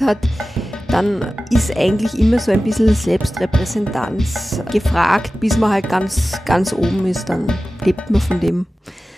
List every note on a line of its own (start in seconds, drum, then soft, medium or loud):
0.07 bombo rim soft
0.07 cowbell soft
0.07 djembe slap soft
0.07 djembe tone medium
0.23 bombo low medium
0.23 djembe slap soft
0.23 djembe bass medium
0.23 shekere medium
0.40 bombo rim medium
0.40 cowbell soft
0.40 djembe slap medium
0.40 high conga soft
0.56 high conga medium
0.56 low conga medium
0.73 cowbell soft
0.73 djembe slap soft
0.73 djembe tone medium
0.73 shekere soft
0.89 bombo low medium
0.89 cowbell soft
0.89 djembe bass medium
0.89 shekere medium
1.06 djembe slap medium
1.22 cowbell soft
1.22 high conga medium
1.38 bombo rim medium
1.38 djembe tone medium
1.38 high conga soft
1.55 bombo low medium
1.55 cowbell medium
1.55 low conga medium
1.55 djembe bass medium
1.55 shekere medium
1.72 djembe slap medium
1.72 shekere soft
1.88 bombo rim soft
1.88 cowbell soft
1.88 high conga medium
2.05 bombo rim soft
2.05 cowbell soft
2.05 djembe slap soft
2.05 djembe tone medium
2.21 bombo low loud
2.21 djembe slap soft
2.21 djembe bass medium
2.21 shekere medium
2.38 bombo rim medium
2.38 cowbell soft
2.38 djembe slap medium
2.38 high conga soft
2.54 high conga medium
2.54 low conga medium
2.71 cowbell soft
2.71 djembe slap soft
2.71 djembe tone medium
2.71 shekere soft
2.87 bombo low medium
2.87 cowbell soft
2.87 djembe bass medium
2.87 shekere medium
3.04 djembe slap medium
3.21 cowbell soft
3.21 high conga medium
3.37 bombo rim medium
3.37 djembe tone medium
3.37 high conga soft
3.53 bombo rim soft
3.53 bombo low medium
3.53 cowbell medium
3.53 djembe slap soft
3.53 high conga soft
3.53 djembe bass medium
3.53 low conga medium
3.53 shekere medium
3.70 bombo rim soft
3.70 djembe slap medium
3.86 bombo rim soft
3.86 cowbell soft
3.86 djembe slap soft
3.86 high conga medium
4.03 cowbell soft
4.03 djembe slap soft
4.03 djembe tone medium
4.03 high conga soft
4.19 bombo low loud
4.19 djembe bass medium
4.19 shekere medium
4.36 bombo rim medium
4.36 cowbell soft
4.36 djembe slap medium
4.36 high conga soft
4.36 shekere soft
4.52 high conga medium
4.52 low conga medium
4.69 cowbell soft
4.69 djembe tone medium
4.69 low conga soft
4.69 shekere soft
4.85 bombo low medium
4.85 cowbell soft
4.85 djembe slap soft
4.85 djembe bass medium
4.85 low conga soft
4.85 shekere medium
5.01 djembe slap soft
5.01 low conga medium
5.18 cowbell soft
5.18 high conga medium
5.18 shekere soft
5.34 high conga medium
5.34 djembe tone soft
5.51 bombo low medium
5.51 cowbell medium
5.51 low conga medium
5.51 djembe bass medium
5.51 shekere medium
5.67 shekere soft
5.84 bombo rim soft
5.84 cowbell soft
5.84 high conga medium
6.01 bombo rim soft
6.01 cowbell medium
6.01 djembe slap soft
6.01 djembe tone medium
6.17 bombo low medium
6.17 djembe slap soft
6.17 djembe bass medium
6.17 shekere medium
6.33 bombo rim medium
6.33 cowbell medium
6.33 djembe slap medium
6.33 high conga soft
6.50 high conga medium
6.50 low conga medium
6.66 cowbell medium
6.66 djembe slap soft
6.66 djembe tone medium
6.66 shekere soft
6.83 bombo low medium
6.83 cowbell medium
6.83 djembe bass medium
6.83 shekere medium
6.99 djembe slap medium
7.15 cowbell medium
7.15 high conga medium
7.32 bombo rim medium
7.32 high conga soft
7.32 djembe tone medium
7.48 bombo low medium
7.48 cowbell medium
7.48 djembe bass medium
7.48 low conga medium
7.48 shekere medium
7.65 djembe slap medium
7.65 shekere soft
7.82 bombo rim soft
7.82 cowbell soft
7.82 high conga medium
7.98 bombo rim soft
7.98 cowbell medium
7.98 djembe slap soft
7.98 djembe tone medium
8.14 bombo low medium
8.14 djembe slap soft
8.14 djembe bass medium
8.14 shekere medium
8.31 bombo rim medium
8.31 cowbell medium
8.31 djembe slap medium
8.31 high conga soft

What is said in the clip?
hat, dann ist eigentlich immer so ein bisschen Selbstrepräsentanz gefragt, bis man halt ganz, ganz oben ist, dann lebt man von dem,